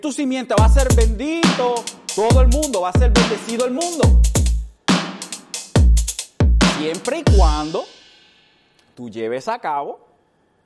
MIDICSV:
0, 0, Header, 1, 2, 480
1, 0, Start_track
1, 0, Tempo, 431655
1, 641, Time_signature, 4, 2, 24, 8
1, 9952, End_track
2, 0, Start_track
2, 0, Title_t, "Drums"
2, 641, Note_on_c, 9, 36, 117
2, 641, Note_on_c, 9, 42, 83
2, 752, Note_off_c, 9, 36, 0
2, 752, Note_off_c, 9, 42, 0
2, 882, Note_on_c, 9, 42, 55
2, 882, Note_on_c, 9, 82, 50
2, 993, Note_off_c, 9, 42, 0
2, 993, Note_off_c, 9, 82, 0
2, 1002, Note_on_c, 9, 36, 62
2, 1002, Note_on_c, 9, 42, 54
2, 1002, Note_on_c, 9, 82, 79
2, 1113, Note_off_c, 9, 36, 0
2, 1114, Note_off_c, 9, 42, 0
2, 1114, Note_off_c, 9, 82, 0
2, 1121, Note_on_c, 9, 42, 82
2, 1232, Note_off_c, 9, 42, 0
2, 1601, Note_on_c, 9, 38, 119
2, 1601, Note_on_c, 9, 42, 82
2, 1712, Note_off_c, 9, 38, 0
2, 1712, Note_off_c, 9, 42, 0
2, 1963, Note_on_c, 9, 42, 56
2, 2074, Note_off_c, 9, 42, 0
2, 2082, Note_on_c, 9, 42, 84
2, 2193, Note_off_c, 9, 42, 0
2, 2321, Note_on_c, 9, 46, 99
2, 2432, Note_off_c, 9, 46, 0
2, 2560, Note_on_c, 9, 36, 126
2, 2561, Note_on_c, 9, 42, 88
2, 2671, Note_off_c, 9, 36, 0
2, 2672, Note_off_c, 9, 42, 0
2, 2801, Note_on_c, 9, 42, 58
2, 2801, Note_on_c, 9, 82, 51
2, 2912, Note_off_c, 9, 42, 0
2, 2912, Note_off_c, 9, 82, 0
2, 2923, Note_on_c, 9, 42, 56
2, 2923, Note_on_c, 9, 82, 78
2, 3034, Note_off_c, 9, 42, 0
2, 3034, Note_off_c, 9, 82, 0
2, 3042, Note_on_c, 9, 42, 83
2, 3153, Note_off_c, 9, 42, 0
2, 3280, Note_on_c, 9, 36, 62
2, 3391, Note_off_c, 9, 36, 0
2, 3520, Note_on_c, 9, 38, 127
2, 3520, Note_on_c, 9, 42, 83
2, 3632, Note_off_c, 9, 38, 0
2, 3632, Note_off_c, 9, 42, 0
2, 3882, Note_on_c, 9, 42, 57
2, 3993, Note_off_c, 9, 42, 0
2, 4000, Note_on_c, 9, 42, 86
2, 4111, Note_off_c, 9, 42, 0
2, 4240, Note_on_c, 9, 46, 98
2, 4351, Note_off_c, 9, 46, 0
2, 4361, Note_on_c, 9, 82, 50
2, 4472, Note_off_c, 9, 82, 0
2, 4480, Note_on_c, 9, 36, 127
2, 4480, Note_on_c, 9, 42, 82
2, 4591, Note_off_c, 9, 36, 0
2, 4591, Note_off_c, 9, 42, 0
2, 4720, Note_on_c, 9, 42, 56
2, 4720, Note_on_c, 9, 82, 53
2, 4831, Note_off_c, 9, 42, 0
2, 4831, Note_off_c, 9, 82, 0
2, 4841, Note_on_c, 9, 36, 64
2, 4841, Note_on_c, 9, 42, 54
2, 4841, Note_on_c, 9, 82, 81
2, 4952, Note_off_c, 9, 42, 0
2, 4952, Note_off_c, 9, 82, 0
2, 4953, Note_off_c, 9, 36, 0
2, 4960, Note_on_c, 9, 42, 83
2, 5071, Note_off_c, 9, 42, 0
2, 5441, Note_on_c, 9, 38, 124
2, 5441, Note_on_c, 9, 42, 80
2, 5552, Note_off_c, 9, 38, 0
2, 5552, Note_off_c, 9, 42, 0
2, 5802, Note_on_c, 9, 42, 59
2, 5913, Note_off_c, 9, 42, 0
2, 5921, Note_on_c, 9, 42, 81
2, 6032, Note_off_c, 9, 42, 0
2, 6160, Note_on_c, 9, 46, 94
2, 6272, Note_off_c, 9, 46, 0
2, 6400, Note_on_c, 9, 36, 121
2, 6401, Note_on_c, 9, 42, 82
2, 6511, Note_off_c, 9, 36, 0
2, 6512, Note_off_c, 9, 42, 0
2, 6641, Note_on_c, 9, 42, 55
2, 6641, Note_on_c, 9, 82, 56
2, 6752, Note_off_c, 9, 42, 0
2, 6752, Note_off_c, 9, 82, 0
2, 6762, Note_on_c, 9, 42, 52
2, 6762, Note_on_c, 9, 82, 85
2, 6873, Note_off_c, 9, 42, 0
2, 6873, Note_off_c, 9, 82, 0
2, 6881, Note_on_c, 9, 42, 81
2, 6992, Note_off_c, 9, 42, 0
2, 7121, Note_on_c, 9, 36, 63
2, 7232, Note_off_c, 9, 36, 0
2, 7360, Note_on_c, 9, 38, 122
2, 7360, Note_on_c, 9, 42, 79
2, 7471, Note_off_c, 9, 38, 0
2, 7471, Note_off_c, 9, 42, 0
2, 7722, Note_on_c, 9, 42, 53
2, 7833, Note_off_c, 9, 42, 0
2, 7841, Note_on_c, 9, 42, 80
2, 7952, Note_off_c, 9, 42, 0
2, 8080, Note_on_c, 9, 36, 113
2, 8081, Note_on_c, 9, 49, 93
2, 8192, Note_off_c, 9, 36, 0
2, 8192, Note_off_c, 9, 49, 0
2, 9952, End_track
0, 0, End_of_file